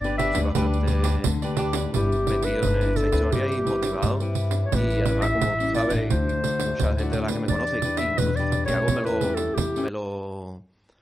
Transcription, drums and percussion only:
0.04 pandeiro soft
0.19 pandeiro medium
0.35 pandeiro medium
0.55 pandeiro medium
0.74 pandeiro soft
0.88 pandeiro medium
1.04 pandeiro medium
1.24 pandeiro medium
1.42 pandeiro soft
1.57 pandeiro medium
1.73 pandeiro medium
1.94 pandeiro medium
2.12 pandeiro soft
2.27 pandeiro medium
2.42 pandeiro medium
2.63 pandeiro medium
2.81 pandeiro soft
2.96 pandeiro soft
3.12 pandeiro medium
3.32 pandeiro medium
3.52 pandeiro soft
3.67 pandeiro soft
3.83 pandeiro medium
4.02 pandeiro medium
4.20 pandeiro soft
4.35 pandeiro medium
4.51 pandeiro medium
4.72 pandeiro medium
4.90 pandeiro soft
5.05 pandeiro medium
5.22 pandeiro medium
5.41 pandeiro medium
5.60 pandeiro soft
5.75 pandeiro soft
5.90 pandeiro medium
6.10 pandeiro medium
6.29 pandeiro soft
6.44 pandeiro medium
6.60 pandeiro medium
6.79 pandeiro medium
6.98 pandeiro soft
7.13 pandeiro soft
7.28 pandeiro medium
7.48 pandeiro medium
7.67 pandeiro soft
7.82 pandeiro medium
7.97 pandeiro medium
8.18 pandeiro medium
8.37 pandeiro soft
8.52 pandeiro medium
8.68 pandeiro medium
8.88 pandeiro medium
9.06 pandeiro soft
9.21 pandeiro medium
9.37 pandeiro medium
9.58 pandeiro medium
9.76 pandeiro soft

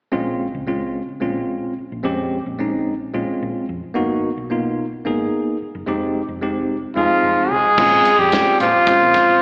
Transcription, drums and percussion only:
7.78 kick medium
7.78 crash medium
8.05 closed hi-hat medium
8.32 snare loud
8.32 closed hi-hat medium
8.60 closed hi-hat medium
8.87 kick medium
8.87 closed hi-hat medium
9.14 kick medium
9.14 snare soft
9.14 closed hi-hat soft

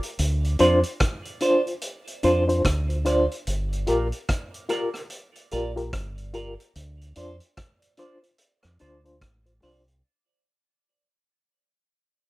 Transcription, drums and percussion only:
0.03 closed hi-hat medium
0.19 closed hi-hat loud
0.45 closed hi-hat soft
0.59 closed hi-hat medium
0.83 closed hi-hat medium
1.00 kick loud
1.00 cross-stick loud
1.00 closed hi-hat medium
1.25 closed hi-hat medium
1.40 closed hi-hat medium
1.67 closed hi-hat soft
1.81 closed hi-hat medium
2.07 closed hi-hat soft
2.23 closed hi-hat medium
2.49 closed hi-hat medium
2.65 kick loud
2.65 cross-stick loud
2.65 closed hi-hat medium
2.90 closed hi-hat soft
3.05 cross-stick medium
3.05 closed hi-hat medium
3.31 closed hi-hat medium
3.47 closed hi-hat loud
3.73 closed hi-hat soft
3.87 closed hi-hat medium
4.12 closed hi-hat medium
4.29 kick loud
4.29 cross-stick loud
4.29 closed hi-hat medium
4.54 closed hi-hat medium
4.69 cross-stick medium
4.69 closed hi-hat medium
4.94 cross-stick medium
4.94 closed hi-hat medium
5.10 closed hi-hat medium
5.36 closed hi-hat soft
5.51 closed hi-hat medium
5.77 closed hi-hat soft
5.93 kick loud
5.93 cross-stick loud
5.93 closed hi-hat loud
6.18 closed hi-hat soft
6.34 closed hi-hat medium
6.60 closed hi-hat medium
6.75 closed hi-hat medium
7.01 closed hi-hat soft
7.16 closed hi-hat medium
7.40 closed hi-hat medium
7.57 kick loud
7.57 cross-stick loud
7.57 closed hi-hat medium
7.82 closed hi-hat medium
7.97 closed hi-hat medium
8.23 closed hi-hat soft
8.38 closed hi-hat medium
8.63 cross-stick medium
8.63 closed hi-hat soft
8.79 closed hi-hat medium
9.05 closed hi-hat soft
9.21 kick loud
9.21 cross-stick loud
9.21 closed hi-hat medium
9.46 closed hi-hat soft
9.62 cross-stick soft
9.62 open hi-hat medium
9.88 closed hi-hat medium

